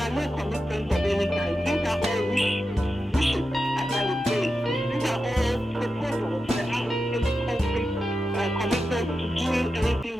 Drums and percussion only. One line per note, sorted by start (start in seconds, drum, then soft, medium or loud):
0.54 closed hi-hat soft
0.91 kick medium
0.91 closed hi-hat medium
1.66 closed hi-hat soft
2.02 snare medium
2.02 closed hi-hat medium
2.77 kick medium
2.77 closed hi-hat soft
3.14 kick medium
3.14 closed hi-hat medium
3.89 snare soft
3.89 closed hi-hat medium
4.25 snare medium
4.25 closed hi-hat medium
5.00 closed hi-hat soft
5.36 kick medium
5.36 closed hi-hat medium
6.11 closed hi-hat soft
6.49 snare medium
6.49 closed hi-hat medium
7.22 kick medium
7.22 snare soft
7.22 closed hi-hat soft
7.59 kick medium
7.59 closed hi-hat medium
8.34 closed hi-hat soft
8.71 snare medium
8.71 closed hi-hat medium
9.46 closed hi-hat soft
9.82 kick medium
9.82 closed hi-hat medium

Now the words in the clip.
are no commitments of any kind. These are all wish, wishes, as I would say. These are all proposals. There are any concrete uh, commitments to doing anything